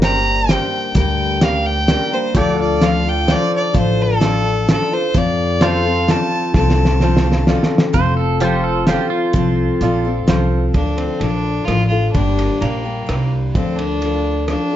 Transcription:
Already playing: G1
0.02 G3 A#3 D4 G4 A#4 C5 A#5, snare, closed hi-hat
0.48 G3 A#3 D4 G4 A#4 C5 G5, snare, closed hi-hat
0.95 D2 G2 D3 G3 A#3 D4 A#4 G5, kick, closed hi-hat
1.41 G3 A#3 D4 G4 A#4 D5 F5, snare, closed hi-hat
1.66 G5
1.88 G3 A#3 D4 G4 A#4 D5, snare, closed hi-hat
2.11 G3 A#3 D4 A#4 C5
2.35 D2 D3 F3 D4 F4 G4 A4 D5, kick, closed hi-hat
2.61 F4 D5
2.81 F3 D4 F4 A4 D5 F5, snare, closed hi-hat
3.04 D4 F4 A4
3.09 G5
3.27 F3 D4 F4 A4 C5, snare, closed hi-hat
3.32 D5
3.56 D5
3.73 A1 D3 F3 D4 F4 A4, kick, closed hi-hat
3.79 C5
4.01 A4
4.20 F3 D4 F4 A4 D5, snare, closed hi-hat
4.68 F3 D4 F4 A4 D5, snare, closed hi-hat
4.91 D4 F4 A4 C5
5.14 F2 F3 C4 F4 A4 D5, kick, closed hi-hat
5.61 F3 C4 F4 A4 C5 F5, snare, closed hi-hat
5.85 C4 F4 A4
6.08 F3 C4 F4 A4 D5 A5, snare, closed hi-hat
6.54 C2 F3 C4 F4 A4 A5, kick, snare
6.70 snare
6.85 snare
7.00 F3 C4 F4 A4 C5, snare
7.04 A4
7.17 snare
7.24 C4 F4 A4
7.32 snare
7.47 F3 C4 F4 A4 D5, snare
7.63 snare
7.78 snare
7.93 F1 F3 C4 F4 A4 C5, kick, closed hi-hat
8.17 A4
8.40 F3 C4 F4 G4 A4 C5, closed hi-hat
8.64 A4
8.87 F3 C4 F4 G4 A4 C5, snare, closed hi-hat
9.10 F4
9.33 C2 F3 C4 F4 A4, kick, closed hi-hat
9.81 A#1 F3 C4 F4 A4 D5, closed hi-hat
10.05 C4 F4 A4
10.27 C2 F3 C4 F4 A4 C5 F5, snare, closed hi-hat
10.74 D2 D3 F3 D4 F4 A4, kick, ride
10.98 C4, ride
11.20 A#1 F3 D4 F4, ride
11.24 A4
11.65 A1 F3 F4, cross-stick, ride
11.70 D4 F4 A4
11.88 F4 A4
11.93 D4 F4
12.12 G1 G2 D3 G3 A#3 D4, kick, ride
12.17 G4
12.39 ride
12.60 A#1 G3 A#3 D4 G4, ride
12.83 G3 A#3 D4 G4
13.06 C2 G3 A#3 D4 G4, cross-stick, ride
13.55 D2 D3 F3 C4 D4 F4 A4, kick, ride
13.77 D4, ride
14.01 F3 D4 F4 A4, ride
14.48 F3 D4 F4 A4, cross-stick, ride
14.71 A4

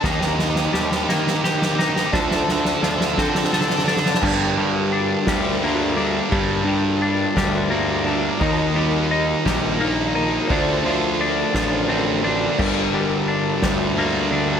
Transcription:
Already playing: G4
0.03 D#2 D#3 D#4 G4 D#5 A#5, kick, snare
0.10 D#4 G4
0.19 D#4 G4, snare
0.26 D#4 G4
0.34 D#4 G4
0.39 D#4 G4, snare
0.49 D#4 G4
0.56 D#4 G4, snare
0.65 D#4 G4
0.72 D#2 G3 D#4 G4, snare
0.81 D#4 G4
0.88 D#4 G4, snare
0.97 D#4 G4
1.04 D#4 G4
1.09 D#3 A#3 D#4 G4, snare
1.20 D#4 G4
1.27 D#4 G4, snare
1.35 D#4 G4
1.43 D#4 G4, snare
1.50 D#4 G4
1.58 D#4 G4, snare
1.66 D#4 G4
1.75 D#4 G4
1.79 D#4 G4, snare
1.90 D#4 G4
1.96 D#4 G4, snare
2.05 D#4 G4
2.12 D2 D3 D4 F4 A4 C5 D5 A5, kick, snare
2.20 D4 A4
2.28 D4 A4, snare
2.35 D4 A4
2.44 D4 A4
2.48 D4 A4, snare
2.60 D4 A4
2.65 D4 A4, snare
2.75 D4 A4
2.82 D2 F3 D4 A4, snare
2.89 D4 A4
2.97 D4 A4, snare
3.05 D4 A4
3.13 D4 A4
3.18 D3 C4 D4, kick, snare
3.22 A4
3.28 D4 A4
3.35 D4 A4, snare
3.44 D4 A4, snare
3.53 D4 A4, snare
3.59 D4 A4, snare
3.68 D4 A4, snare
3.75 D4 A4, snare
3.84 D4 A4, snare
3.88 D4 A4
3.97 D4 A4, snare
4.06 D4 A4, snare
4.14 D4 A4, snare
4.22 G2 D3 G3 G4 A#4 D5 A5, kick, crash
4.57 G2 D3 G3, ride
4.92 D4, ride
5.27 D2 G2 D3 G3, kick, snare, ride
5.61 G2 D3 G3 A#3, ride
5.96 G2 D3 G3 D4, ride
6.29 G2 D3 G3, kick, ride
6.64 G2 D3 G3, ride
7.02 D4, ride
7.35 D2 G2 D3 G3, kick, snare, ride
7.70 G2 D3 G3 A#3, ride
8.05 G2 D3 G3 D4, ride
8.40 D#2 D#3 A#3 D#4 D#5 A#5, kick, ride
8.75 D#3 G3 A#3 D#4, ride
9.11 D#4, ride
9.45 A#1 D#3 G3 A#3 D#4, kick, snare, ride
9.80 D#3 A#3 D#4, ride
10.15 D#3 A#3 D#4, ride
10.47 D2 D3 A3 D4 F4 C5 D5 A5, kick, ride
10.51 D3
10.84 D3 F3 A3 D4, ride
11.20 D4, ride
11.54 A1 D3 F3 A3 D4, kick, snare, ride
11.88 D3 A3 C4 D4, ride
12.24 D3 A3 D4, ride
12.59 G1 G2 D3 G3 G4 A#4, kick, crash
12.94 G2 D3 G3, ride
13.28 D4, ride
13.62 D2 G2 D3 G3, kick, snare, ride
13.97 G2 D3 G3 A#3, ride
14.32 G2 D3 G3 D4, ride

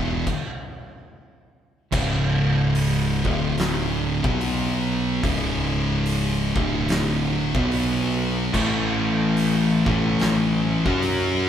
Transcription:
Already playing: E1 E2 B2 E3
0.27 kick, crash
1.92 C#1 C#2 G#2 C#3, kick, crash
2.75 open hi-hat
3.24 D1 D2 A2 D3, kick
3.58 snare, open hi-hat
4.24 B1 B2 F#3 B3, kick
4.41 open hi-hat
5.23 C#1 C#2 G#2 C#3, kick, open hi-hat
6.06 open hi-hat
6.56 D1 D2 A2 D3, kick
6.88 snare, open hi-hat
7.55 B1 B2 F#3 B3, kick
7.71 open hi-hat
8.53 A1 A2 E3 A3, kick, crash
9.37 open hi-hat
9.86 A1 A2 E3 A3, kick
10.19 snare, open hi-hat
10.86 F#2 F#3 C#4 F#4, kick
11.02 open hi-hat

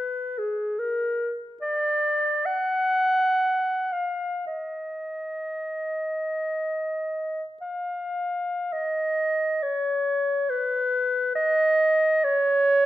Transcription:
Already playing: B4
0.38 G#4
0.79 A#4
1.62 D5
2.46 F#5
3.93 F5
4.47 D#5
7.62 F5
8.73 D#5
9.63 C#5
10.50 B4
11.36 D#5
12.24 C#5

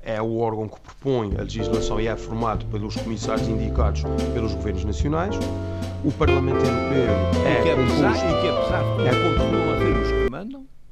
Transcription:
1.31 G1, brush sweep, kick
1.59 A#3 D4 F4 A4
1.73 snare, hi-hat pedal
2.40 snare
2.54 A1, brush sweep, kick
2.96 snare, hi-hat pedal
3.22 C4 E4 G4 A4, snare
3.36 C2, snare, hi-hat pedal
3.77 D2, brush sweep, kick
4.04 C4 E4 G4 A4
4.18 snare, hi-hat pedal
5.00 F#2, brush sweep, kick
5.28 C#4 E4 G#4 A#4
5.40 snare, hi-hat pedal
5.81 snare, hi-hat pedal
6.09 snare
6.23 F2 C3, brush sweep, kick
6.28 F4
6.50 E3 C4 E4 G4 A4
6.54 G4
6.64 F3, snare, hi-hat pedal
6.68 A4
6.93 G3 A#4
7.05 F2 A3 C5
7.32 G#3 B4, snare, ride
7.46 E2 B3 D4 F4 G#4, brush sweep
7.75 E3 G#4
7.88 B2 E4, snare, hi-hat pedal
8.14 C4 E5, snare
8.29 G#1 B3 D5
8.56 A3 C5
8.69 A1, brush sweep, kick
8.95 G3 A#4
9.10 E3 A4, snare, hi-hat pedal
9.36 A3 C4 E4 G4, kick, snare
9.40 C5
9.50 E3 A4
9.77 G#1 E3 G4
9.91 A1 C#3 G4, brush sweep, kick

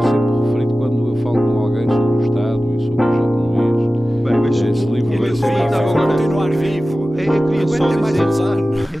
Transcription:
Already playing: D5
0.03 A#2 C4 D4 F4 G#4
1.34 A#2 C4 D4 F4 G#4
1.87 A#2 C4 D4 F4 G#4
2.98 A#2 C4 D4 F4 A#4
3.56 A#2 C4 D4 F4 A#4
4.30 A#2 C4 C#4 F4 G#4
4.38 D4
5.43 C5 G#5
5.59 G#4 F5
5.80 F4 D5
5.95 D#3 C4 D4 F4 G4 A#4
7.27 D#3 C4 D4 F4 G4 A#4
7.80 D#3 C4 D4 F4 G4 A#4
8.17 A2 C#4 E4 G4 B4

